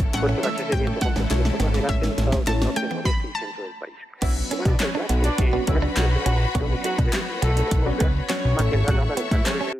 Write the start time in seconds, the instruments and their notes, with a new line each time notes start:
Already playing: string section C#3 E3 A3 E4 A4, synth pluck C#5
0.14 analog synth bass A1, synth arpeggio sound A3, synth stab C#4 E4 A4 C#5, synth pluck F#5, muted clean electric guitar stroke, snare, clap, closed hi-hat
0.29 synth arpeggio sound E3, clean electric guitar C#4
0.43 clean electric guitar A3, synth pluck E5, snare, closed hi-hat
0.58 closed hi-hat
0.72 analog synth bass A2, synth arpeggio sound E3, synth stab C#4 E4 A4 C#5, synth pluck G5, kick, snare, closed hi-hat
0.87 clean electric guitar A3, synth arpeggio sound C#4
1.01 synth arpeggio sound A3, synth pluck F#5, muted clean electric guitar stroke, kick, snare, closed hi-hat
1.16 analog synth bass A1, clean electric guitar C#4, snare
1.30 analog synth bass B1, synth stab C#4 E4 A4 C#5, synth arpeggio sound C#4, snare, clap, closed hi-hat
1.45 synth arpeggio sound A3, snare
1.60 analog synth bass G#1, synth arpeggio sound E3, clean electric guitar B3, snare, closed hi-hat
1.74 synth arpeggio sound C#4, snare
1.89 analog synth bass A1, clean electric guitar A3, synth stab C#4 E4 A4 C#5, synth pluck E5, kick, snare, closed hi-hat
2.03 synth arpeggio sound E3, snare
2.18 analog synth bass A1, muted clean electric guitar stroke, snare, closed hi-hat
2.32 synth arpeggio sound A3, clean electric guitar C#4, kick, snare, closed hi-hat
2.47 analog synth bass A1, synth stab C#4 E4 A4 C#5, synth pluck A5, muted clean electric guitar stroke, snare, clap, closed hi-hat
2.62 synth arpeggio sound C#4, snare
2.76 synth arpeggio sound A3, clean electric guitar A3, synth pluck G5, closed hi-hat
2.91 synth arpeggio sound E3, clean electric guitar B3
3.05 synth pluck B5, kick, snare
3.35 synth pluck A5
4.22 analog synth bass B1, horn section E3 E4, synth stab F#3 B3 C#4 D4 F#4, clean electric guitar B3, string section F#4 B4 C#5 B5, kick, closed hi-hat, crash
4.37 muted clean electric guitar stroke
4.51 clean electric guitar C#4, closed hi-hat
4.65 analog synth bass B2, horn section D4 D5, kick, closed hi-hat
4.80 horn section C#4 C#5, muted clean electric guitar stroke, snare, clap, closed hi-hat
4.95 clean electric guitar D4
5.09 analog synth bass B1, clean electric guitar B3, closed hi-hat
5.24 horn section D4 D5, closed hi-hat
5.38 analog synth bass B1, synth stab F#3 B3 C#4 D4 F#4, kick, closed hi-hat
5.53 synth stab F#3 B3 C#4 D4 F#4, clean electric guitar B3
5.67 analog synth bass C#2, horn section E3 E4, synth stab F#3 B3 C#4 D4 F#4, muted clean electric guitar stroke, kick, closed hi-hat
5.82 clean electric guitar D4
5.97 analog synth bass B1, horn section F#3 F#4, snare, clap, closed hi-hat
6.26 analog synth bass A#1, horn section F#3 F#4, clean electric guitar C#4, closed hi-hat
6.55 analog synth bass B1, synth stab F#3 B3 C#4 D4 F#4, clean electric guitar B3, kick, closed hi-hat
6.84 horn section F#3 F#4, muted clean electric guitar stroke, closed hi-hat
6.98 analog synth bass B2, clean electric guitar D4, kick, closed hi-hat
7.13 muted clean electric guitar stroke, snare, clap, closed hi-hat
7.42 analog synth bass B1, horn section A3 A4, clean electric guitar B3, closed hi-hat
7.57 clean electric guitar D4, closed hi-hat
7.71 analog synth bass B1, kick, closed hi-hat
7.86 synth stab F#3 B3 C#4 D4 F#4
8.00 analog synth bass C#2, clean electric guitar B3, horn section B3 B4, kick, closed hi-hat
8.29 synth stab F#3 B3 C#4 D4 F#4, clean electric guitar C#4, horn section C#4 C#5, snare, clap, closed hi-hat
8.44 analog synth bass B1, muted clean electric guitar stroke
8.59 analog synth bass A1, synth stab E3 A3 C#4 E4 A4, string section A4 E5 C#6, closed hi-hat
8.73 analog synth bass G#1, clean electric guitar A3
8.88 analog synth bass A1, horn section F#3 F#4, clean electric guitar A3, kick, closed hi-hat
9.02 muted clean electric guitar stroke
9.17 clean electric guitar B3, closed hi-hat
9.31 analog synth bass A2, horn section E3 E4, kick, closed hi-hat
9.46 horn section C#4 C#5, muted clean electric guitar stroke, snare, clap, closed hi-hat
9.61 clean electric guitar C#4